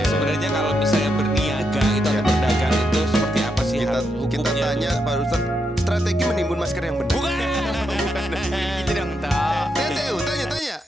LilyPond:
<<
  \new Staff \with { instrumentName = "Soft synth lead" } { \time 4/4 \key bes \minor \tempo 4 = 68 des''16 ees''16 des''2 r4. | c''8 bes'8 des''8 f''4~ f''16 ees''8. des''8~ | des''4. r2 r8 | }
  \new Staff \with { instrumentName = "Grand piano" } { \time 4/4 \key bes \minor << { r2 r8 ges''16 f''16 ees''8 des''8 | r1 | r2 r8 aes''8 f''16 ees''16 des''8 | } \\ { aes8 ees'8 ges'8 ees'8 aes8 ges'8 aes8 ees'8 | bes4 <aes' bes' des''>4 <aes' bes' des''>4 <aes' bes' des''>4 | des'4 <aes' des'' f''>4 <aes' des'' f''>4 <aes' des''>4 | } >> }
  \new Staff \with { instrumentName = "Steel-string acoustic guitar" } { \time 4/4 \key bes \minor aes,16 des'16 aes'16 ges'16 aes'16 ges'16 aes'16 ges'16 aes,16 des'16 aes'16 ges'16 aes'16 ges'16 aes'16 ges'16 | <bes, aes'>8 aes8 des'8 aes'8 f8 des'8 aes'8 des'8 | <des f'>8 aes8 des'8 f'8 f8 des'8 f'8 des'8 | }
  \new Staff \with { instrumentName = "Analog synth pad" } { \time 4/4 \key bes \minor << { ges'2 aes'2 | r1 | r1 | } \\ { <aes des'>1 | r1 | r1 | } >> }
  \new Staff \with { instrumentName = "Fingered electric bass" } { \clef bass \time 4/4 \key bes \minor aes,,8. aes,,8. aes,,4 ees,4 aes,,8 | bes,,8. bes,,8. bes,,4 f,8 ees,8 c,8 | des,8. des,8. des,4 aes,,4 aes,,8 | }
  \new DrumStaff \with { instrumentName = "Drums" } \drummode { \time 4/4 <bd cymr>8 cymr8 <cymr sn>8 <bd cymr>8 <bd sn>16 sn16 sn16 sn16 sn16 sn16 sn16 sn16 | <hh bd>8 hh8 <hh ss>8 <hh bd ss>8 <hh bd>8 <hh bd>16 hh16 <hh ss>8 hh8 | <hh bd>8 hh8 <hh ss>8 hh8 <hh bd>8 <hh bd>8 <hh ss>8 hh8 | }
>>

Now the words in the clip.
iya. Sebenarnya kalau misalnya berniaga itu atau Iya. berdagang itu seperti apa sih Kita harus kita hukumnya tanya tuh? Pak Ustadz strategi menimbun masker yang benar. Bukan. gitu dong, Toh. TTU tanya-tanya.